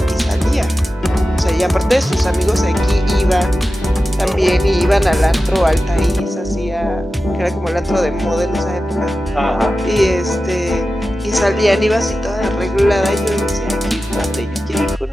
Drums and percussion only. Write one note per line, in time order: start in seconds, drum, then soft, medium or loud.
0.10 closed hi-hat medium
0.19 snare loud
0.19 closed hi-hat medium
0.31 closed hi-hat medium
0.41 kick medium
0.41 closed hi-hat medium
0.53 closed hi-hat medium
0.63 closed hi-hat medium
0.70 closed hi-hat medium
0.77 closed hi-hat medium
0.85 closed hi-hat medium
1.06 kick loud
1.06 closed hi-hat medium
1.17 closed hi-hat medium
1.38 kick loud
1.38 closed hi-hat medium
1.48 closed hi-hat medium
1.60 closed hi-hat medium
1.70 kick medium
1.70 closed hi-hat medium
1.81 closed hi-hat medium
1.91 snare loud
1.91 closed hi-hat medium
2.02 closed hi-hat medium
2.13 kick loud
2.13 snare medium
2.13 closed hi-hat medium
2.24 closed hi-hat medium
2.34 closed hi-hat medium
2.41 closed hi-hat medium
2.48 closed hi-hat medium
2.56 closed hi-hat medium
2.77 kick loud
2.77 closed hi-hat medium
2.88 closed hi-hat medium
3.10 kick loud
3.10 closed hi-hat medium
3.20 closed hi-hat medium
3.31 closed hi-hat medium
3.41 kick medium
3.41 closed hi-hat medium
3.53 closed hi-hat medium
3.62 snare loud
3.62 closed hi-hat medium
3.74 closed hi-hat medium
3.84 kick loud
3.84 closed hi-hat medium
3.96 closed hi-hat medium
4.06 closed hi-hat medium
4.13 closed hi-hat medium
4.20 closed hi-hat medium
4.27 closed hi-hat medium
4.48 kick loud
4.48 closed hi-hat medium
4.60 closed hi-hat medium
4.81 kick loud
4.81 closed hi-hat medium
4.91 closed hi-hat medium
5.03 closed hi-hat medium
5.13 kick medium
5.13 open hi-hat medium
5.24 closed hi-hat medium
5.34 snare loud
5.34 closed hi-hat medium
5.45 closed hi-hat medium
5.56 kick loud
5.56 snare loud
5.56 closed hi-hat medium
5.67 closed hi-hat medium
5.77 closed hi-hat medium
5.98 kick medium
5.98 closed hi-hat soft
6.04 closed hi-hat soft
6.10 closed hi-hat medium
6.15 closed hi-hat medium
13.06 closed hi-hat medium
13.17 closed hi-hat medium
13.27 closed hi-hat medium
13.38 closed hi-hat medium
13.48 closed hi-hat medium
13.70 closed hi-hat medium
13.81 closed hi-hat medium
13.91 snare loud
13.91 closed hi-hat medium
14.02 closed hi-hat medium
14.13 closed hi-hat medium
14.24 closed hi-hat medium
14.34 closed hi-hat medium
14.56 closed hi-hat medium
14.77 closed hi-hat medium
14.88 closed hi-hat medium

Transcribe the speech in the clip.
y salía, ¿no? O sea, y aparte de sus amigos de aquí iban también y iban al antro Altaís, hacía, que era como el antro de moda en esa época. Ajá. Y este, y salían, iba así toda arreglada y yo decía, ay, qué padre, yo quiero ir con